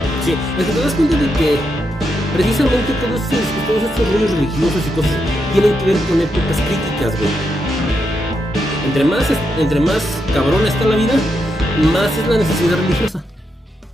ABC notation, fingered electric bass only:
X:1
M:4/4
L:1/8
Q:"Swing" 1/4=92
K:Am
V:1 name="Fingered electric bass" clef=bass
C,,2 A,,, G,,, D,, A,,, G,,, C,, | A,,, A,,, D,,2 A,,, A,,, A,,, E,, | C,,2 A,,, G,,, D,, A,,, G,,, C,, | A,,, A,,, D,,2 A,,, A,,, A,,, E,, |
C,,2 A,,, G,,, D,, A,,, G,,, C,, |]